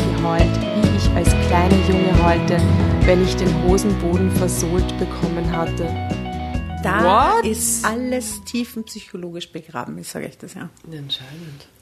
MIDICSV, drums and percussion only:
0, 0, Header, 1, 2, 480
1, 0, Start_track
1, 0, Key_signature, 4, "major"
1, 0, Tempo, 439239
1, 1400, Time_signature, 4, 2, 24, 8
1, 11863, End_track
2, 0, Start_track
2, 0, Title_t, "Drums"
2, 193, Note_on_c, 9, 51, 75
2, 302, Note_off_c, 9, 51, 0
2, 424, Note_on_c, 9, 51, 125
2, 434, Note_on_c, 9, 36, 105
2, 533, Note_off_c, 9, 51, 0
2, 543, Note_off_c, 9, 36, 0
2, 668, Note_on_c, 9, 51, 75
2, 777, Note_off_c, 9, 51, 0
2, 904, Note_on_c, 9, 51, 111
2, 913, Note_on_c, 9, 54, 84
2, 917, Note_on_c, 9, 38, 113
2, 1013, Note_off_c, 9, 51, 0
2, 1022, Note_off_c, 9, 54, 0
2, 1026, Note_off_c, 9, 38, 0
2, 1143, Note_on_c, 9, 51, 88
2, 1149, Note_on_c, 9, 36, 87
2, 1253, Note_off_c, 9, 51, 0
2, 1259, Note_off_c, 9, 36, 0
2, 1385, Note_on_c, 9, 51, 112
2, 1388, Note_on_c, 9, 36, 107
2, 1495, Note_off_c, 9, 51, 0
2, 1497, Note_off_c, 9, 36, 0
2, 1623, Note_on_c, 9, 51, 84
2, 1732, Note_off_c, 9, 51, 0
2, 1860, Note_on_c, 9, 51, 113
2, 1866, Note_on_c, 9, 54, 104
2, 1873, Note_on_c, 9, 38, 127
2, 1969, Note_off_c, 9, 51, 0
2, 1976, Note_off_c, 9, 54, 0
2, 1982, Note_off_c, 9, 38, 0
2, 2096, Note_on_c, 9, 51, 83
2, 2205, Note_off_c, 9, 51, 0
2, 2346, Note_on_c, 9, 36, 98
2, 2354, Note_on_c, 9, 38, 75
2, 2456, Note_off_c, 9, 36, 0
2, 2463, Note_off_c, 9, 38, 0
2, 2476, Note_on_c, 9, 38, 65
2, 2584, Note_on_c, 9, 48, 77
2, 2585, Note_off_c, 9, 38, 0
2, 2694, Note_off_c, 9, 48, 0
2, 2698, Note_on_c, 9, 48, 80
2, 2807, Note_off_c, 9, 48, 0
2, 2819, Note_on_c, 9, 47, 88
2, 2828, Note_on_c, 9, 54, 85
2, 2928, Note_off_c, 9, 47, 0
2, 2937, Note_off_c, 9, 54, 0
2, 2937, Note_on_c, 9, 45, 90
2, 3046, Note_off_c, 9, 45, 0
2, 3059, Note_on_c, 9, 43, 114
2, 3168, Note_off_c, 9, 43, 0
2, 3178, Note_on_c, 9, 43, 102
2, 3288, Note_off_c, 9, 43, 0
2, 3290, Note_on_c, 9, 49, 84
2, 3303, Note_on_c, 9, 36, 98
2, 3399, Note_off_c, 9, 49, 0
2, 3412, Note_off_c, 9, 36, 0
2, 3538, Note_on_c, 9, 42, 57
2, 3647, Note_off_c, 9, 42, 0
2, 3778, Note_on_c, 9, 42, 87
2, 3791, Note_on_c, 9, 38, 96
2, 3887, Note_off_c, 9, 42, 0
2, 3900, Note_off_c, 9, 38, 0
2, 4025, Note_on_c, 9, 42, 51
2, 4028, Note_on_c, 9, 36, 73
2, 4134, Note_off_c, 9, 42, 0
2, 4137, Note_off_c, 9, 36, 0
2, 4259, Note_on_c, 9, 42, 81
2, 4368, Note_off_c, 9, 42, 0
2, 4515, Note_on_c, 9, 42, 55
2, 4625, Note_off_c, 9, 42, 0
2, 4753, Note_on_c, 9, 42, 72
2, 4766, Note_on_c, 9, 38, 101
2, 4863, Note_off_c, 9, 42, 0
2, 4876, Note_off_c, 9, 38, 0
2, 4990, Note_on_c, 9, 42, 50
2, 5099, Note_off_c, 9, 42, 0
2, 5225, Note_on_c, 9, 42, 71
2, 5230, Note_on_c, 9, 36, 105
2, 5334, Note_off_c, 9, 42, 0
2, 5340, Note_off_c, 9, 36, 0
2, 5468, Note_on_c, 9, 42, 51
2, 5577, Note_off_c, 9, 42, 0
2, 5705, Note_on_c, 9, 42, 76
2, 5718, Note_on_c, 9, 38, 111
2, 5814, Note_off_c, 9, 42, 0
2, 5827, Note_off_c, 9, 38, 0
2, 5946, Note_on_c, 9, 42, 51
2, 5953, Note_on_c, 9, 36, 69
2, 6055, Note_off_c, 9, 42, 0
2, 6062, Note_off_c, 9, 36, 0
2, 6191, Note_on_c, 9, 42, 77
2, 6301, Note_off_c, 9, 42, 0
2, 6428, Note_on_c, 9, 42, 54
2, 6537, Note_off_c, 9, 42, 0
2, 6664, Note_on_c, 9, 42, 76
2, 6677, Note_on_c, 9, 38, 100
2, 6773, Note_off_c, 9, 42, 0
2, 6786, Note_off_c, 9, 38, 0
2, 6914, Note_on_c, 9, 42, 59
2, 7023, Note_off_c, 9, 42, 0
2, 7148, Note_on_c, 9, 42, 84
2, 7157, Note_on_c, 9, 36, 100
2, 7257, Note_off_c, 9, 42, 0
2, 7266, Note_off_c, 9, 36, 0
2, 7403, Note_on_c, 9, 42, 61
2, 7513, Note_off_c, 9, 42, 0
2, 7640, Note_on_c, 9, 42, 84
2, 7653, Note_on_c, 9, 38, 107
2, 7750, Note_off_c, 9, 42, 0
2, 7763, Note_off_c, 9, 38, 0
2, 7881, Note_on_c, 9, 36, 73
2, 7886, Note_on_c, 9, 42, 50
2, 7990, Note_off_c, 9, 36, 0
2, 7995, Note_off_c, 9, 42, 0
2, 8122, Note_on_c, 9, 42, 82
2, 8231, Note_off_c, 9, 42, 0
2, 8361, Note_on_c, 9, 42, 55
2, 8470, Note_off_c, 9, 42, 0
2, 8596, Note_on_c, 9, 42, 71
2, 8609, Note_on_c, 9, 38, 95
2, 8705, Note_off_c, 9, 42, 0
2, 8718, Note_off_c, 9, 38, 0
2, 8835, Note_on_c, 9, 42, 52
2, 8944, Note_off_c, 9, 42, 0
2, 9080, Note_on_c, 9, 36, 94
2, 9084, Note_on_c, 9, 42, 65
2, 9189, Note_off_c, 9, 36, 0
2, 9193, Note_off_c, 9, 42, 0
2, 9325, Note_on_c, 9, 42, 49
2, 9435, Note_off_c, 9, 42, 0
2, 9563, Note_on_c, 9, 42, 70
2, 9576, Note_on_c, 9, 38, 100
2, 9672, Note_off_c, 9, 42, 0
2, 9686, Note_off_c, 9, 38, 0
2, 9802, Note_on_c, 9, 36, 65
2, 9803, Note_on_c, 9, 42, 45
2, 9911, Note_off_c, 9, 36, 0
2, 9912, Note_off_c, 9, 42, 0
2, 10038, Note_on_c, 9, 42, 76
2, 10148, Note_off_c, 9, 42, 0
2, 10282, Note_on_c, 9, 42, 54
2, 10392, Note_off_c, 9, 42, 0
2, 10536, Note_on_c, 9, 38, 44
2, 10646, Note_off_c, 9, 38, 0
2, 10775, Note_on_c, 9, 38, 70
2, 10884, Note_off_c, 9, 38, 0
2, 10898, Note_on_c, 9, 38, 58
2, 11008, Note_off_c, 9, 38, 0
2, 11863, End_track
0, 0, End_of_file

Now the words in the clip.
geheult, wie ich als kleiner Junge heulte, wenn ich den Hosenboden versohlt bekommen hatte. Da What? ist alles tiefenpsychologisch begraben, ich sage euch das ja. Anscheinend.